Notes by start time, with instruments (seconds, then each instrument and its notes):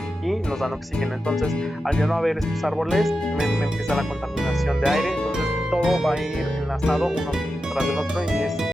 Already playing: upright bass F#2, steel-string acoustic guitar G#4
0.44 upright bass G#2, steel-string acoustic guitar E3 B3 D4 G#4
0.75 muted upright bass stroke
0.93 upright bass A2, steel-string acoustic guitar E3 B3 D4 G#4
1.25 steel-string acoustic guitar B3 D4 G#4
1.42 upright bass B2, steel-string acoustic guitar E3 B3 D4 G#4
1.92 upright bass A2, steel-string acoustic guitar E3 B3 D4 G#4
2.39 upright bass G#2, steel-string acoustic guitar E3 B3 D4
2.43 steel-string acoustic guitar G#4
2.89 upright bass E2, steel-string acoustic guitar E3 B3 D4 G#4
3.21 steel-string acoustic guitar B3 D4 G#4
3.38 upright bass A1, steel-string acoustic guitar E3 G3 C#4 E4 A4 B4
3.72 steel-string acoustic guitar B4
3.88 upright bass B1, steel-string acoustic guitar E3 G3 C#4 E4 A4 C#5
4.36 upright bass C#2, steel-string acoustic guitar E3 G3 C#4 E4 A4 B4
4.85 upright bass B1, steel-string acoustic guitar E3 G3 C#4 E4 A4 C#5
5.17 steel-string acoustic guitar C#4 E4 A4
5.34 upright bass A#1, steel-string acoustic guitar E3 A#3 C#4 G4 A#4 C5
5.83 upright bass C2, steel-string acoustic guitar E3 A#3 C#4 G4 A#4
6.16 steel-string acoustic guitar A4, muted upright bass stroke
6.33 upright bass C#2, steel-string acoustic guitar E3 A#3 C#4 G4 A#4
6.82 upright bass D#2, steel-string acoustic guitar E3 A#3 C#4 G4 A#4
6.86 steel-string acoustic guitar G4
7.15 steel-string acoustic guitar C#4 G4 A4 A#4
7.31 upright bass E2, steel-string acoustic guitar E3 B3 D4 G#4 B4
7.63 steel-string acoustic guitar C#5
7.80 upright bass F#2, steel-string acoustic guitar E3 B3 D4 G#4 C#5
8.09 steel-string acoustic guitar D5
8.28 upright bass G#2, steel-string acoustic guitar E3 B3 D4 G#4 E5
8.59 steel-string acoustic guitar B4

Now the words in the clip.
y nos dan oxígeno. Entonces, al ya no haber estos árboles, también empieza la contaminación de aire, entonces todo va a ir enlazado uno tras del otro y es